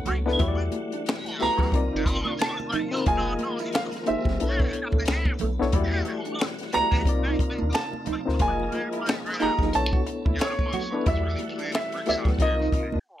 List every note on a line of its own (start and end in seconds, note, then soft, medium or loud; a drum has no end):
0.00 0.38 A3 medium
0.00 0.26 B3 medium
0.00 0.39 B3 medium
0.00 0.26 D4 medium
0.00 0.27 E4 medium
0.00 0.28 A4 medium
0.00 0.42 C#5 medium
0.06 0.37 C#2 medium
0.06 0.19 F#4 medium
0.06 closed hi-hat medium
0.06 high conga medium
0.06 low conga medium
0.26 0.37 B3 medium
0.26 0.34 D4 medium
0.26 0.38 D4 medium
0.26 0.38 E4 medium
0.26 0.38 A4 medium
0.26 0.39 B4 loud
0.26 snare soft
0.39 0.69 E2 loud
0.39 1.72 E3 medium
0.39 1.72 G3 medium
0.39 1.25 A3 medium
0.39 1.72 A3 medium
0.39 1.25 E4 medium
0.39 0.52 E4 medium
0.39 1.25 F#4 medium
0.39 1.26 G4 medium
0.39 0.48 C#5 medium
0.39 1.72 F#5 medium
0.39 kick loud
0.39 closed hi-hat medium
0.39 muted conga soft
0.39 low conga medium
0.48 1.29 D5 loud
0.72 muted clean electric guitar stroke soft
0.72 closed hi-hat medium
0.72 high conga medium
0.92 1.02 D4 medium
0.92 closed hi-hat medium
1.06 finger snap loud
1.06 muted clean electric guitar stroke soft
1.06 snare loud
1.06 closed hi-hat medium
1.25 closed hi-hat medium
1.25 muted conga soft
1.39 1.49 D2 soft
1.39 1.73 A3 medium
1.39 1.52 B3 medium
1.39 1.73 E4 medium
1.39 1.73 F#4 medium
1.39 1.74 G4 medium
1.39 1.74 B4 medium
1.39 2.44 A#5 loud
1.39 snare soft
1.39 open hi-hat medium
1.59 1.72 D2 loud
1.59 1.69 B3 medium
1.59 kick medium
1.59 snare soft
1.59 low conga medium
1.72 1.90 C2 loud
1.72 3.05 C3 medium
1.72 4.38 D#3 medium
1.72 3.05 A#3 medium
1.72 2.70 C4 medium
1.72 2.70 D#4 medium
1.72 3.05 F4 medium
1.72 2.71 F4 medium
1.72 2.71 A#4 medium
1.72 2.71 D5 medium
1.72 kick medium
1.72 closed hi-hat medium
1.72 muted conga soft
1.93 2.23 G1 medium
1.93 2.01 D#4 medium
2.06 muted clean electric guitar stroke soft
2.06 kick medium
2.06 closed hi-hat medium
2.25 2.35 D4 medium
2.25 high conga medium
2.39 3.09 A5 loud
2.39 finger snap loud
2.39 snare loud
2.39 closed hi-hat medium
2.39 muted conga soft
2.60 muted conga soft
2.60 high conga medium
2.72 2.85 D#4 medium
2.72 closed hi-hat medium
2.72 high conga medium
2.72 low conga medium
2.91 3.04 C4 medium
2.91 3.04 D#4 medium
2.91 3.04 F4 medium
2.91 3.04 A#4 medium
2.91 3.05 C5 medium
2.96 snare soft
3.06 3.36 F1 loud
3.06 4.39 F3 medium
3.06 4.39 G#3 medium
3.06 3.92 A#3 medium
3.06 3.92 F4 medium
3.06 4.39 F4 medium
3.06 3.19 F4 medium
3.06 3.92 G#4 medium
3.06 4.39 A#4 medium
3.06 3.92 A#4 medium
3.06 3.93 D#5 medium
3.06 3.76 G#5 loud
3.06 kick loud
3.06 closed hi-hat medium
3.06 low conga medium
3.39 muted clean electric guitar stroke soft
3.39 closed hi-hat medium
3.39 high conga medium
3.59 3.68 E4 medium
3.59 closed hi-hat soft
3.72 3.82 F5 medium
3.72 finger snap loud
3.72 muted clean electric guitar stroke soft
3.72 snare loud
3.72 closed hi-hat medium
3.72 muted conga soft
3.92 snare soft
3.92 closed hi-hat medium
3.92 muted conga soft
4.06 4.16 G1 soft
4.06 4.39 A#3 medium
4.06 4.18 D#4 medium
4.06 4.40 F4 medium
4.06 4.40 G4 medium
4.06 4.41 G#4 medium
4.06 4.41 C5 medium
4.06 5.36 E5 medium
4.06 closed hi-hat medium
4.25 4.38 G1 medium
4.25 4.34 C4 medium
4.25 kick medium
4.25 snare soft
4.25 low conga medium
4.40 4.70 B1 loud
4.40 5.37 B3 medium
4.40 5.72 B3 medium
4.40 5.37 D4 medium
4.40 5.37 E4 medium
4.40 5.38 A4 medium
4.40 4.49 B4 medium
4.40 closed hi-hat medium
4.49 5.41 C#5 medium
4.59 4.68 B3 medium
4.59 kick loud
4.59 muted conga soft
4.73 muted clean electric guitar stroke soft
4.73 closed hi-hat medium
4.92 5.05 D2 loud
4.92 5.02 A3 medium
4.92 kick medium
4.92 high conga medium
5.06 5.25 C#2 medium
5.06 finger snap loud
5.06 muted clean electric guitar stroke soft
5.06 snare loud
5.06 closed hi-hat medium
5.06 muted conga soft
5.25 kick loud
5.25 muted conga soft
5.25 high conga medium
5.39 5.52 A3 medium
5.39 closed hi-hat medium
5.39 high conga medium
5.39 low conga medium
5.43 5.58 B1 loud
5.59 5.73 B1 medium
5.59 5.71 B3 medium
5.59 5.68 B3 medium
5.59 5.71 D4 medium
5.59 5.72 E4 medium
5.59 5.72 A4 medium
5.59 5.72 C#5 loud
5.59 snare soft
5.72 6.03 E2 loud
5.72 7.05 E3 medium
5.72 7.05 G3 medium
5.72 7.05 A3 medium
5.72 6.58 A3 medium
5.72 5.85 E4 medium
5.72 6.59 E4 medium
5.72 6.59 F#4 medium
5.72 6.59 G4 medium
5.72 6.59 D5 loud
5.72 7.05 F#5 medium
5.72 kick loud
5.72 closed hi-hat medium
5.72 muted conga soft
5.72 low conga medium
6.05 muted clean electric guitar stroke soft
6.05 closed hi-hat medium
6.05 high conga medium
6.25 6.34 D4 medium
6.25 closed hi-hat soft
6.39 finger snap medium
6.39 muted clean electric guitar stroke soft
6.39 snare loud
6.39 closed hi-hat medium
6.39 muted conga soft
6.59 snare soft
6.59 closed hi-hat medium
6.73 6.83 D2 soft
6.73 7.07 A3 medium
6.73 6.85 B3 medium
6.73 7.07 E4 medium
6.73 7.07 F#4 medium
6.73 7.07 G4 medium
6.73 7.08 D5 medium
6.73 7.70 A#5 loud
6.73 snare soft
6.73 closed hi-hat medium
6.92 7.08 D2 medium
6.92 7.01 B3 medium
6.92 kick medium
6.92 snare soft
6.92 low conga medium
7.05 7.36 C2 loud
7.05 8.39 C3 medium
7.05 8.39 A#3 medium
7.05 8.04 C4 medium
7.05 9.71 D#4 medium
7.05 8.04 D#4 medium
7.05 8.39 F4 medium
7.05 8.04 F4 medium
7.05 8.05 A#4 medium
7.05 8.05 D5 medium
7.05 kick medium
7.05 closed hi-hat medium
7.05 muted conga soft
7.27 7.35 D#4 medium
7.39 muted clean electric guitar stroke soft
7.39 kick medium
7.39 closed hi-hat medium
7.59 7.73 D#2 medium
7.59 7.68 D4 medium
7.59 high conga medium
7.73 8.42 A5 loud
7.73 finger snap loud
7.73 snare loud
7.73 closed hi-hat medium
7.93 muted conga soft
7.93 high conga medium
8.06 8.16 D2 soft
8.06 8.19 D#4 medium
8.06 closed hi-hat medium
8.06 high conga medium
8.06 low conga medium
8.26 8.40 D2 medium
8.26 8.37 C4 medium
8.26 8.38 D#4 medium
8.26 8.38 F4 medium
8.26 8.38 A#4 medium
8.26 8.39 C5 medium
8.26 snare soft
8.39 8.69 F1 loud
8.39 9.73 F3 medium
8.39 9.72 G#3 medium
8.39 9.25 A#3 medium
8.39 8.52 F4 medium
8.39 9.25 F4 medium
8.39 9.73 F4 medium
8.39 9.26 G#4 medium
8.39 9.73 A#4 medium
8.39 9.26 A#4 medium
8.39 8.49 D5 medium
8.39 9.44 G#5 loud
8.39 kick loud
8.39 closed hi-hat loud
8.39 muted conga soft
8.39 low conga medium
8.49 9.30 D#5 medium
8.60 muted conga soft
8.72 muted clean electric guitar stroke soft
8.72 closed hi-hat medium
8.72 high conga medium
8.92 9.01 E4 medium
8.92 closed hi-hat medium
9.06 finger snap loud
9.06 muted clean electric guitar stroke soft
9.06 snare loud
9.06 closed hi-hat medium
9.06 muted conga soft
9.25 snare soft
9.25 closed hi-hat medium
9.25 muted conga soft
9.40 9.50 G1 soft
9.40 9.73 A#3 medium
9.40 9.51 D#4 medium
9.40 9.73 F4 medium
9.40 9.74 G4 medium
9.40 9.74 G#4 medium
9.40 9.75 D#5 medium
9.40 9.75 A#5 loud
9.40 closed hi-hat medium
9.59 9.72 G1 medium
9.59 9.68 D#4 medium
9.59 kick medium
9.59 snare soft
9.59 low conga medium
9.73 10.03 B1 loud
9.73 11.06 A3 medium
9.73 10.70 B3 medium
9.73 11.06 B3 medium
9.73 10.70 D4 medium
9.73 10.71 E4 medium
9.73 10.71 A4 medium
9.73 10.71 C#5 medium
9.73 10.43 A5 loud
9.73 closed hi-hat medium
9.73 muted conga soft
9.93 10.01 F#4 medium
9.93 kick loud
10.07 muted clean electric guitar stroke soft
10.07 closed hi-hat medium
10.25 10.39 D2 loud
10.25 10.34 E4 medium
10.25 kick loud
10.25 high conga medium
10.39 11.09 C#5 loud
10.39 finger snap loud
10.39 muted clean electric guitar stroke soft
10.39 snare loud
10.39 closed hi-hat medium
10.59 kick loud
10.59 high conga medium
10.73 10.85 F#4 medium
10.73 closed hi-hat medium
10.73 high conga medium
10.73 low conga medium
10.92 11.04 B3 medium
10.92 11.04 D4 medium
10.92 11.02 D4 medium
10.92 11.05 E4 medium
10.92 11.05 A4 medium
10.92 11.05 B4 medium
11.06 11.36 E2 loud
11.06 12.39 E3 medium
11.06 12.39 G3 medium
11.06 11.92 A3 medium
11.06 11.18 E4 medium
11.06 11.92 E4 medium
11.06 11.93 F#4 medium
11.06 11.93 G4 medium
11.06 12.39 A4 medium
11.06 11.93 D5 medium
11.06 11.74 E5 loud
11.06 12.39 F#5 medium
11.06 kick loud
11.06 closed hi-hat medium
11.06 muted conga soft
11.06 low conga medium
11.39 muted clean electric guitar stroke soft
11.39 closed hi-hat medium
11.39 high conga medium
11.59 11.67 D4 medium
11.59 closed hi-hat medium
11.72 12.07 E5 loud
11.72 finger snap loud
11.72 muted clean electric guitar stroke soft
11.72 snare loud
11.72 closed hi-hat medium
11.72 muted conga soft
11.92 snare soft
11.92 closed hi-hat medium
12.06 12.16 D2 soft
12.06 12.40 A3 medium
12.06 12.19 B3 medium
12.06 12.40 E4 medium
12.06 12.40 F#4 medium
12.06 12.41 G4 medium
12.06 12.41 D5 medium
12.06 12.16 E5 loud
12.06 snare soft
12.06 closed hi-hat medium
12.25 12.38 D2 loud
12.25 12.35 B3 medium
12.25 kick loud
12.25 snare soft
12.25 low conga medium
12.39 12.69 C2 loud
12.39 13.00 C3 medium
12.39 13.00 D#3 medium
12.39 13.00 A#3 medium
12.39 13.00 C4 medium
12.39 13.00 D#4 medium
12.39 13.00 F4 medium
12.39 13.00 A#4 medium
12.39 13.00 D#5 loud
12.39 13.00 D#5 medium
12.39 kick medium
12.39 closed hi-hat medium
12.60 12.68 D#4 medium
12.60 muted conga soft
12.72 muted clean electric guitar stroke soft
12.72 kick loud
12.72 closed hi-hat medium
12.92 13.00 D#2 loud
12.92 13.00 D4 medium
12.92 high conga medium